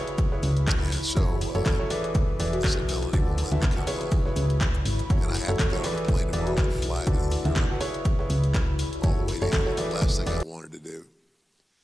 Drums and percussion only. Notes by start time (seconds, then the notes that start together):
0.07 closed hi-hat
0.18 kick, closed hi-hat, shaker
0.32 snare
0.43 open hi-hat, shaker
0.57 closed hi-hat
0.67 kick, snare, clap, closed hi-hat, shaker
0.92 open hi-hat, shaker
1.06 closed hi-hat
1.17 kick, closed hi-hat, shaker
1.41 snare, open hi-hat, shaker
1.55 closed hi-hat
1.66 kick, snare, clap, closed hi-hat, shaker
1.90 open hi-hat, shaker
2.04 closed hi-hat
2.15 kick, closed hi-hat, shaker
2.40 open hi-hat, shaker
2.53 closed hi-hat
2.64 kick, snare, clap, closed hi-hat, shaker
2.89 open hi-hat, shaker
3.02 snare, closed hi-hat
3.13 kick, closed hi-hat, shaker
3.38 snare, open hi-hat, shaker
3.52 snare, closed hi-hat
3.63 kick, snare, clap, closed hi-hat, shaker
3.87 open hi-hat, shaker
4.01 closed hi-hat
4.12 kick, closed hi-hat, shaker
4.25 snare
4.36 open hi-hat, shaker
4.50 closed hi-hat
4.61 kick, snare, clap, closed hi-hat, shaker
4.75 shaker
4.85 open hi-hat
4.99 snare, closed hi-hat, shaker
5.10 kick, closed hi-hat, shaker
5.35 snare, open hi-hat, shaker
5.48 closed hi-hat
5.59 kick, snare, clap, closed hi-hat, shaker
5.84 open hi-hat, shaker
5.98 closed hi-hat
6.08 kick, closed hi-hat, shaker
6.33 open hi-hat, shaker
6.47 closed hi-hat
6.58 kick, snare, clap, closed hi-hat, shaker
6.82 open hi-hat, shaker
6.96 snare, closed hi-hat
7.07 kick, closed hi-hat, shaker
7.31 snare, open hi-hat, shaker
7.45 snare, closed hi-hat
7.56 kick, snare, clap, closed hi-hat, shaker
7.81 open hi-hat, shaker
7.94 closed hi-hat
8.05 kick, closed hi-hat, shaker
8.19 snare
8.30 open hi-hat, shaker
8.44 closed hi-hat
8.54 kick, snare, clap, closed hi-hat, shaker
8.79 open hi-hat, shaker
8.93 closed hi-hat
9.04 kick, closed hi-hat, shaker
9.28 snare, open hi-hat, shaker
9.42 closed hi-hat
9.53 kick, snare, clap, closed hi-hat, shaker
9.77 open hi-hat, shaker
9.91 closed hi-hat
10.02 kick, closed hi-hat, shaker
10.26 open hi-hat, shaker